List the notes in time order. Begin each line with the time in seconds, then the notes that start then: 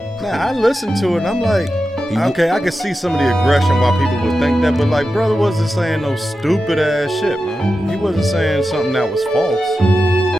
Already playing: A2 E5
0.33 C#4 A4 A5
0.75 G#5
0.88 G2 C#4 A4 G5
1.15 E5
1.44 F#2 D5
1.70 C#5
1.97 D4 A4 D5
2.24 E5
2.52 D4 A4 D5
2.79 F#5
3.06 F#2 D#4 B4 F#5
3.62 D#4 B4 B5
4.05 A5
4.18 E2 E4 B4 G#5
4.61 E5
4.74 A2 E4 A4 D5
5.33 E4 C#5
5.91 A4
6.35 G#4
6.47 A2 A4 E5
7.04 F#4 C#5 A5
7.47 G#5
7.60 G2 E4 A4 G5
7.88 E5
8.15 F#2 A4 D5
8.43 C#5
8.70 A4 D5
8.98 E5
9.26 A4 D5
9.52 F#5
9.79 F#2 F#4 A5
10.33 D#4 B4 G#5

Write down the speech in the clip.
Now I listened to it and I'm like, He okay, I could see some of the aggression why people would think that, but like, brother wasn't saying no stupid ass shit, man. Well, he wasn't saying something that was false.